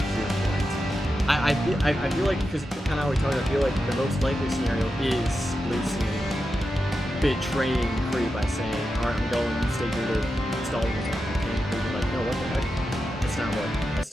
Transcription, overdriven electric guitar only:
0, 0, Header, 1, 2, 480
1, 0, Start_track
1, 0, Tempo, 300451
1, 16, Time_signature, 4, 2, 24, 8
1, 22417, End_track
2, 0, Start_track
2, 0, Title_t, "Overdriven electric guitar"
2, 0, Program_c, 0, 29
2, 17, Note_on_c, 0, 67, 71
2, 28, Note_on_c, 0, 79, 76
2, 1391, Note_off_c, 0, 67, 0
2, 1394, Note_off_c, 0, 79, 0
2, 9610, Note_on_c, 0, 55, 88
2, 9622, Note_on_c, 0, 67, 64
2, 10069, Note_off_c, 0, 67, 0
2, 10083, Note_off_c, 0, 55, 0
2, 10090, Note_on_c, 0, 64, 102
2, 10110, Note_on_c, 0, 52, 83
2, 10554, Note_off_c, 0, 52, 0
2, 10561, Note_off_c, 0, 64, 0
2, 10567, Note_on_c, 0, 62, 107
2, 10582, Note_on_c, 0, 74, 82
2, 11030, Note_off_c, 0, 74, 0
2, 11045, Note_off_c, 0, 62, 0
2, 11060, Note_on_c, 0, 62, 104
2, 11075, Note_on_c, 0, 74, 79
2, 11515, Note_off_c, 0, 74, 0
2, 11532, Note_on_c, 0, 60, 100
2, 11552, Note_on_c, 0, 72, 75
2, 11560, Note_off_c, 0, 62, 0
2, 11997, Note_off_c, 0, 72, 0
2, 12003, Note_off_c, 0, 60, 0
2, 12022, Note_on_c, 0, 60, 101
2, 12029, Note_on_c, 0, 72, 76
2, 12475, Note_off_c, 0, 72, 0
2, 12484, Note_off_c, 0, 60, 0
2, 12490, Note_on_c, 0, 57, 93
2, 12506, Note_on_c, 0, 69, 76
2, 13169, Note_off_c, 0, 57, 0
2, 13178, Note_off_c, 0, 69, 0
2, 13474, Note_on_c, 0, 57, 87
2, 13485, Note_on_c, 0, 69, 68
2, 13918, Note_off_c, 0, 57, 0
2, 13924, Note_off_c, 0, 69, 0
2, 13964, Note_on_c, 0, 64, 99
2, 13977, Note_on_c, 0, 52, 79
2, 14404, Note_off_c, 0, 64, 0
2, 14410, Note_off_c, 0, 52, 0
2, 14437, Note_on_c, 0, 62, 93
2, 14441, Note_on_c, 0, 74, 75
2, 14880, Note_off_c, 0, 74, 0
2, 14906, Note_off_c, 0, 62, 0
2, 14923, Note_on_c, 0, 62, 100
2, 14932, Note_on_c, 0, 74, 67
2, 15365, Note_off_c, 0, 74, 0
2, 15382, Note_on_c, 0, 60, 99
2, 15389, Note_on_c, 0, 72, 74
2, 15411, Note_off_c, 0, 62, 0
2, 15835, Note_off_c, 0, 72, 0
2, 15879, Note_off_c, 0, 60, 0
2, 15892, Note_on_c, 0, 62, 110
2, 15904, Note_on_c, 0, 74, 67
2, 16331, Note_off_c, 0, 74, 0
2, 16345, Note_on_c, 0, 60, 93
2, 16359, Note_on_c, 0, 72, 76
2, 16374, Note_off_c, 0, 62, 0
2, 17014, Note_off_c, 0, 60, 0
2, 17022, Note_off_c, 0, 72, 0
2, 17332, Note_on_c, 0, 55, 81
2, 17344, Note_on_c, 0, 67, 66
2, 17538, Note_off_c, 0, 67, 0
2, 17547, Note_off_c, 0, 55, 0
2, 17557, Note_on_c, 0, 67, 67
2, 17566, Note_on_c, 0, 55, 84
2, 17774, Note_off_c, 0, 67, 0
2, 17802, Note_off_c, 0, 55, 0
2, 17816, Note_on_c, 0, 52, 75
2, 17824, Note_on_c, 0, 64, 100
2, 18247, Note_off_c, 0, 52, 0
2, 18297, Note_off_c, 0, 64, 0
2, 18305, Note_on_c, 0, 62, 105
2, 18316, Note_on_c, 0, 74, 66
2, 18511, Note_off_c, 0, 74, 0
2, 18516, Note_off_c, 0, 62, 0
2, 18533, Note_on_c, 0, 62, 94
2, 18540, Note_on_c, 0, 74, 61
2, 18718, Note_off_c, 0, 74, 0
2, 18725, Note_off_c, 0, 62, 0
2, 18737, Note_on_c, 0, 74, 76
2, 18745, Note_on_c, 0, 62, 97
2, 19185, Note_off_c, 0, 74, 0
2, 19237, Note_off_c, 0, 62, 0
2, 19245, Note_on_c, 0, 60, 93
2, 19249, Note_on_c, 0, 72, 58
2, 19678, Note_off_c, 0, 72, 0
2, 19681, Note_off_c, 0, 60, 0
2, 19738, Note_on_c, 0, 72, 77
2, 19750, Note_on_c, 0, 60, 93
2, 19943, Note_off_c, 0, 72, 0
2, 19963, Note_on_c, 0, 70, 64
2, 19971, Note_off_c, 0, 60, 0
2, 19990, Note_on_c, 0, 58, 85
2, 20175, Note_off_c, 0, 70, 0
2, 20199, Note_on_c, 0, 69, 67
2, 20209, Note_off_c, 0, 58, 0
2, 20209, Note_on_c, 0, 57, 85
2, 20858, Note_off_c, 0, 69, 0
2, 20912, Note_off_c, 0, 57, 0
2, 21145, Note_on_c, 0, 67, 62
2, 21171, Note_on_c, 0, 55, 83
2, 21586, Note_off_c, 0, 67, 0
2, 21645, Note_on_c, 0, 52, 76
2, 21647, Note_off_c, 0, 55, 0
2, 21657, Note_on_c, 0, 64, 99
2, 22077, Note_off_c, 0, 52, 0
2, 22082, Note_on_c, 0, 74, 77
2, 22083, Note_off_c, 0, 64, 0
2, 22110, Note_on_c, 0, 62, 96
2, 22417, Note_off_c, 0, 62, 0
2, 22417, Note_off_c, 0, 74, 0
2, 22417, End_track
0, 0, End_of_file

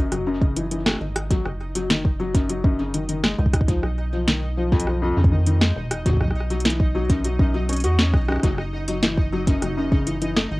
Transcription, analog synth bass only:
0, 0, Header, 1, 2, 480
1, 0, Start_track
1, 0, Tempo, 594059
1, 1055, Time_signature, 4, 2, 24, 8
1, 8561, End_track
2, 0, Start_track
2, 0, Title_t, "Analog synth bass"
2, 0, Program_c, 0, 38
2, 95, Note_on_c, 0, 30, 90
2, 781, Note_off_c, 0, 30, 0
2, 815, Note_on_c, 0, 32, 77
2, 1141, Note_off_c, 0, 32, 0
2, 1175, Note_on_c, 0, 30, 82
2, 2701, Note_off_c, 0, 30, 0
2, 2735, Note_on_c, 0, 37, 101
2, 3061, Note_off_c, 0, 37, 0
2, 3095, Note_on_c, 0, 35, 78
2, 4141, Note_off_c, 0, 35, 0
2, 4175, Note_on_c, 0, 41, 86
2, 4621, Note_off_c, 0, 41, 0
2, 4655, Note_on_c, 0, 28, 91
2, 4981, Note_off_c, 0, 28, 0
2, 5015, Note_on_c, 0, 35, 81
2, 6335, Note_on_c, 0, 40, 87
2, 6347, Note_off_c, 0, 35, 0
2, 6575, Note_on_c, 0, 35, 93
2, 6587, Note_off_c, 0, 40, 0
2, 6772, Note_off_c, 0, 35, 0
2, 6815, Note_on_c, 0, 30, 102
2, 7741, Note_off_c, 0, 30, 0
2, 7775, Note_on_c, 0, 30, 91
2, 8461, Note_off_c, 0, 30, 0
2, 8495, Note_on_c, 0, 32, 83
2, 8561, Note_off_c, 0, 32, 0
2, 8561, End_track
0, 0, End_of_file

